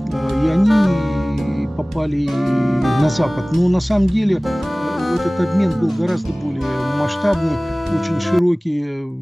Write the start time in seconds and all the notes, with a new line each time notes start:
Already playing: D2
0.11 C4 G#4, kick, ride
0.29 C2, hi-hat pedal, ride
0.66 D4 A#4, ride
0.82 C#2 A#4, ride
0.87 C#4
1.20 kick
1.38 D#2 F3 G#3 A#3 B3 C#4, hi-hat pedal, ride
1.91 C2, ride
2.27 D5, muted upright bass stroke, snare, ride
2.31 F4
2.46 D2, hi-hat pedal
2.81 D#3 G3 A#3 C4 D4 G4 D#5, muted upright bass stroke, kick, ride
3.00 A#1 D4 A#4, ride
3.54 C2, hi-hat pedal, ride
3.90 snare, ride
4.08 D2, ride
4.44 F#3 A3 B3 C4 E4 A4, kick
4.62 E2 D4 B4, hi-hat pedal, ride
4.98 B3 G4, ride
5.16 F#2 C4 A4, ride
5.70 A2, hi-hat pedal
5.88 snare
6.07 snare
6.24 G2 F#3 A3 B3 D4 E4, kick, crash
6.59 D4 B4, muted upright bass stroke, kick, crash
6.79 F#2, hi-hat pedal
7.16 ride
7.32 E2 E4 B4, ride
7.51 D2
7.68 B1
7.85 G2, hi-hat pedal, ride
8.22 E4 C5, ride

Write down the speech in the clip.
и они попали на Запад. Но на самом деле э, этот обмен был гораздо более масштабный, очень широкие